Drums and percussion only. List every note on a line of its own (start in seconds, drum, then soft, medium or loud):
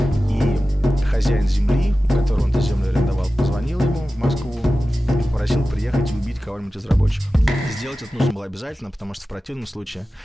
0.12 shaker soft
0.28 shaker soft
0.40 low conga medium
0.40 shaker medium
0.56 shaker soft
0.69 shaker soft
0.84 low conga medium
0.84 shaker soft
0.97 shaker medium
1.13 shaker soft
1.25 low conga medium
1.25 shaker soft
1.41 shaker soft
1.54 shaker medium
1.69 low conga medium
1.69 shaker soft
1.82 shaker soft
2.10 low conga medium
2.10 shaker medium
2.26 shaker soft
2.39 shaker soft
2.54 low conga medium
2.54 shaker soft
2.67 shaker medium
2.83 shaker soft
2.95 low conga medium
2.95 shaker soft
3.11 shaker soft
3.24 shaker medium
3.39 low conga medium
3.39 shaker soft
3.52 shaker soft
3.67 shaker soft
3.80 low conga medium
3.80 shaker medium
3.96 shaker soft
4.09 shaker soft
4.24 low conga medium
4.37 shaker medium
4.52 shaker soft
4.64 low conga medium
4.64 shaker soft
4.80 shaker soft
4.93 shaker medium
5.08 low conga medium
5.08 shaker soft
5.22 shaker soft
5.37 shaker soft
5.50 low conga medium
5.50 shaker medium
5.65 shaker soft
5.79 shaker soft
5.93 low conga medium
5.93 shaker soft
6.07 shaker medium
6.22 shaker soft
6.91 kick loud
6.91 shaker soft
7.07 shaker soft
7.20 shaker medium
7.35 kick medium
7.35 shaker soft
7.48 finger snap loud
7.48 low conga medium
7.48 shaker soft
7.63 shaker soft
7.76 shaker medium
7.92 shaker soft
8.04 shaker soft
8.20 low conga medium
8.20 shaker soft